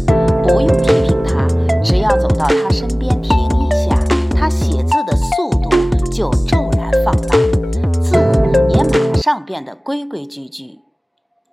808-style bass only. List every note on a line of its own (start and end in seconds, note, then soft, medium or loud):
0.08 0.28 A1 loud
0.28 0.67 A1 loud
0.69 0.90 A1 loud
0.89 1.00 C3 medium
0.99 1.08 A1 loud
1.09 1.30 A1 loud
1.29 1.39 E2 loud
1.39 1.81 E2 loud
1.79 1.89 A2 loud
1.89 2.11 G1 loud
2.10 2.29 B1 loud
2.30 2.49 A1 loud
2.70 3.09 A1 loud
3.10 3.30 A1 loud
3.30 3.50 D2 loud
3.51 3.89 D2 loud
3.91 4.30 D2 loud
4.31 4.60 D2 loud
4.61 4.83 D2 loud
4.81 4.91 E2 loud
5.12 5.31 F1 loud
5.52 5.91 F1 loud
5.92 6.31 F1 loud
6.32 6.52 F1 loud
6.53 6.72 A1 loud
6.73 7.11 A1 loud
7.13 7.35 A1 loud
7.33 7.45 C3 loud
7.43 7.53 A1 loud
7.53 7.75 A1 loud
7.73 7.83 E2 medium
7.84 8.25 E2 loud
8.24 8.33 A2 loud
8.34 8.55 G1 loud
8.54 8.73 B1 loud
8.74 8.93 A1 loud
9.14 9.22 A1 loud